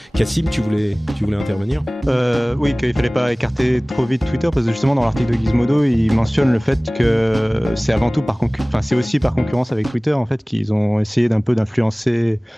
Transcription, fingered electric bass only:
0.15 C2
0.29 C2
0.46 C#2
0.93 D#2
1.09 C#2
1.71 D#2
2.02 C#3
2.49 C#2
2.65 A#1
2.80 C2
2.96 C#2
3.43 C2
3.59 C#2
4.21 D#2
5.00 G#1
5.15 A#1
5.31 C2
5.47 C#2
5.93 D#2
6.10 C#2
6.72 D#2
7.03 C#3
7.50 C#2
7.66 A#1
7.81 C2
7.97 C#2
8.43 C2
8.58 C#2
9.22 D#2

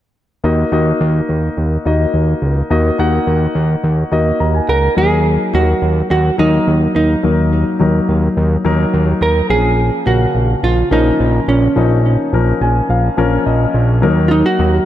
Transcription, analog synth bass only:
0.44 D#2
0.72 D#2
1.01 D#2
1.29 D#2
1.57 D#2
1.86 D#2
2.14 D#2
2.42 C#2
2.71 D#2
2.99 D#2
3.27 D#2
3.55 D#2
3.84 D#2
4.12 D#2
4.40 D#2
4.69 C#2
4.97 D#2
5.54 D#2
5.82 D#2
6.11 D#2
6.39 D#2
6.67 D#2
6.95 D#2
7.24 D#2
7.80 D#2
8.09 D#2
8.37 D#2
8.65 D#2
8.94 D#2
9.21 D#2
9.50 A#1
10.07 A#1
10.35 A#1
10.63 A#1
10.91 A#1
11.20 A#1
11.48 A#1
11.76 A#1
12.33 A#1
12.61 A#1
12.89 A#1
13.18 A#1
13.46 A#1
13.74 A#1
14.03 D#2
14.59 D#2

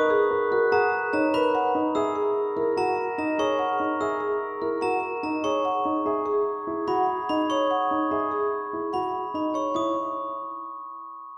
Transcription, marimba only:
Already playing: D#5
0.10 G#4
0.52 A#4
0.72 F#5
1.13 C#5
1.34 B4
1.55 F#5
1.96 E5
2.15 G#4
2.57 A#4
2.78 F#5
3.18 D#5
3.39 C#5
3.59 F#5
4.01 E5
4.20 G#4
4.62 A#4
4.81 F#5
5.24 D#5
5.44 C#5
5.65 F#5
6.06 E5
6.26 G#4
6.88 F#5
7.30 D#5
7.51 C#5
7.71 F#5
8.11 E5
8.31 G#4
8.93 F#5
9.34 D#5
9.54 C#5
9.74 C#5

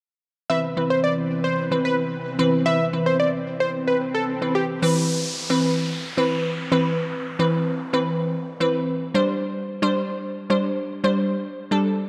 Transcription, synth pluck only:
0.50 E3 C4 B4
0.77 E3 C4 B4
1.71 E3 C4 B4
2.39 E3 C4 B4
2.66 E3 C4 B4
2.93 E3 C4 B4
4.42 E3 C4 B4
4.82 E3 C4 B4
5.50 E3 C4 B4
6.17 E3 C4 B4
6.71 E3 C4 B4
7.39 E3 C4 B4
7.93 E3 C4 B4
8.60 E3 C4 B4
9.14 G3 D4 C5
9.82 G3 D4 C5
10.50 G3 D4 C5
11.04 G3 D4 C5
11.71 G3 D4 A4

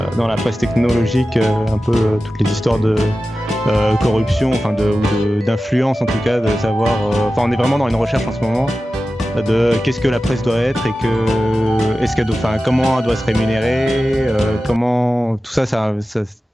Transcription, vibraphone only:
0.63 E5
0.76 D5
0.89 B4
1.03 B4
1.15 G#5
1.28 E5
1.41 G#5
1.52 B5
3.49 A5
3.75 G5
4.01 E5
4.19 D5
4.35 E5
4.53 D5
4.79 C5
5.07 B4
5.23 A4
5.41 B4
5.58 D5
5.75 E5
5.93 D5
6.10 E5
6.27 D5
6.44 E5
6.62 G5
6.79 B5
7.02 A5
7.14 G5
7.53 F#5
7.91 E5
8.18 D5
8.56 D5
8.95 B4
9.22 D5
9.60 D5
9.73 B4
9.98 B4
10.75 A5
11.15 B5
11.27 A5
11.66 G5
12.06 F#5
12.32 E5
12.71 E5
13.10 C5
13.38 E5
13.75 E5
13.89 C5
14.14 C5

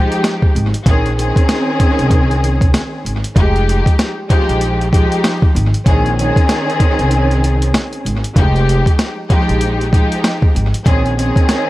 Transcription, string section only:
Already playing: F3 G#3 D#4 G4
0.86 D#3 C4 C#4 G#4
1.17 D#3 C4 C#4 G#4
3.36 F3 G#3 D#4 G4
4.29 F3 G#3 D#4 G4
4.92 F3 G#3 D#4 G4
5.86 D#3 C4 C#4 G#4
6.17 D#3 C4 C#4 G#4
8.36 F3 G#3 D#4 G4
9.29 F3 G#3 D#4 G4
9.92 F3 G#3 D#4 G4
10.86 D#3 C4 C#4 G#4
11.17 D#3 C4 C#4 G#4

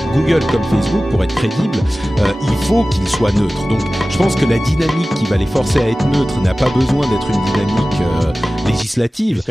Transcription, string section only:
Already playing: G4 C#5 A5
1.83 A4 B5
3.58 C#6
5.34 A4 F#5 B5

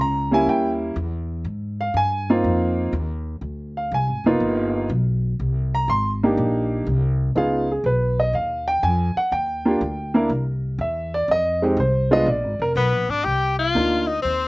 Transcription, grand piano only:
0.01 A#5
0.31 G3 A#3 C#4 E4 G#5
0.49 G5
1.81 F5
1.97 G#5
2.30 A#3 C4 D#4 F4
3.77 F5
3.94 G#5
4.26 A#3 B3 D#4 F4
5.75 A#5
5.90 C6
6.23 A#3 D4 D#4 G4
7.35 B3 D#4 F4 G#4 F5
7.72 G#4
7.86 B4
8.20 D#5
8.35 F5
8.68 G5
8.83 G#5
9.17 F#5
9.32 G5
9.65 A#3 D4 F4 G4
10.14 A#3 D4 E4 A#4
10.81 E5
11.14 D5
11.31 D#5
11.62 G#3 C4 D#4 G4
11.80 C5
12.11 G#3 B3 D4 F4 D#5
12.28 D5
12.62 A#4
13.75 A#3 D4 D#4 F4

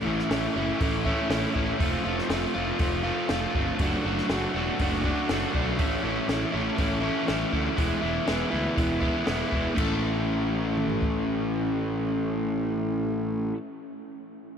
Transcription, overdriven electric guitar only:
Already playing: A2 E3
0.05 A3 C#4 E4
0.30 E3 A3 C#4 E4
0.56 A2 E3 A3 C#4 E4
0.79 E3 A3 C#4 E4
1.05 A2 E3 A3 C#4 E4
1.28 E3 A3 C#4 E4
1.54 A3 C#4 E4
1.79 F3 A3 C4 F4
2.04 A3 C4 F4
2.29 F3 A3 C4 F4
2.54 F3 A3 C4 F4
2.79 F3 A3 C4 F4
3.04 F3 A3 C4 F4
3.28 F3 A3 C4 F4
3.55 A3 C4 F4
3.80 F#3 A3 D4 F#4
4.06 A3 D4 F#4
4.30 F#3 A3 D4 F#4
4.54 F#3 A3 D4 F#4
4.80 F#3 A3 D4 F#4
5.04 F#3 A3 D4 F#4
5.30 F#3 A3 D4 F#4
5.53 A3 D4 F#4
5.78 A2 E3 A3 C#4 E4
6.03 A3 C#4 E4
6.27 E3 A3 C#4 E4
6.51 A2 E3 A3 C#4 E4
6.76 E3 A3 C#4 E4
7.00 A2 E3 A3 C#4 E4
7.25 E3 A3 C#4 E4
7.51 A3 C#4 E4
7.76 E3 G#3 B3 E4
8.01 G#3 B3 E4
8.26 E3 G#3 B3 E4
8.50 E3 G#3 B3 E4
8.75 E3 G#3 B3 E4
9.00 E3 G#3 B3 E4
9.24 E3 G#3 B3 E4
9.48 G#3 B3 E4
9.75 A3 C#4 E4
9.79 A4

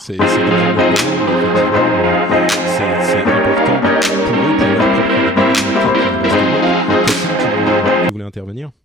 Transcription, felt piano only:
0.19 G#3 C4 D#4 F4 C5
0.76 G#3 C4 D#4 F4
0.81 C5
1.54 G#3 C4 D#4 F4 C5
1.72 G#3 C4 D#4 F4
1.76 C5
2.29 G#3 C4 D#4 F4 C5
3.25 A#3 C#4 D#4 G4
3.29 C#5
3.82 A#3 C#4 D#4 G4
3.86 C#5
4.60 A#3 C#4 D#4 G4 C#5
4.78 A#3 C4 E4 G4
4.82 C5
5.36 A#3 C4 E4 G4 C5
5.74 A#3 C4 E4 G4 E5
5.84 A#3 C4 E4 G4
5.88 C5
6.31 G#3 C4 D#4 F4
6.35 C5
6.88 G#3 C4 D#4 F4
6.92 C5
7.65 G#3 C4 D#4 F4 C5
7.83 G#3 C4 D#4 F4
7.87 C5

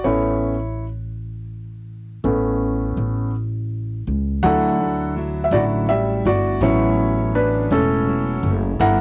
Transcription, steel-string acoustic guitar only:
4.43 D3 F#3 A3 D4 E4
4.80 A3 D4 E4
5.16 F#3 A3 D4 E4
5.53 D3 F#3 A3 D4 E4
5.89 F#3 D4 E4
6.25 A3 D4 E4
6.61 A2 F#3 A3 C#4 E4
6.98 A3 C#4 E4
7.34 F#3 A3 C#4 E4
7.71 A2 F#3 A3 C#4 E4
8.07 F#3 A3 C#4 E4
8.43 A3 C#4 E4
8.81 G3 A#3 D4 E4

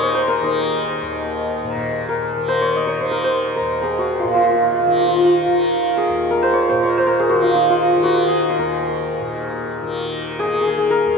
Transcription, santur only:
Already playing: G#4 A#4 D#5
0.02 C#5
0.15 C5
0.28 A#4
0.44 D#4
2.09 A#4
2.48 C5
2.61 C#5
2.76 D#5
2.87 C#5
3.01 C5
3.11 A#4
3.24 C5
3.56 A#4
3.82 G#4 A#4
3.99 F#4
4.20 F4
4.28 F4
4.35 F4
4.43 F4
4.49 F4
4.56 F4
4.64 F4
4.72 F4
4.79 F4
4.87 F4
4.92 F4
5.00 F4
5.07 F4
5.16 F4
5.25 F4
5.97 G#4
6.31 A#4
6.43 C5
6.53 C#5
6.69 C5
6.83 C#5
6.97 C5
7.07 A#4
7.20 G#4
7.29 F#4
7.42 F4
7.55 D#4
7.70 F4
8.03 F#4
8.28 G#4
8.50 C5
8.59 A#4
10.39 G#4
10.46 G#4
10.54 G#4
10.61 G#4
10.67 G#4
10.78 G#4
10.90 A#4

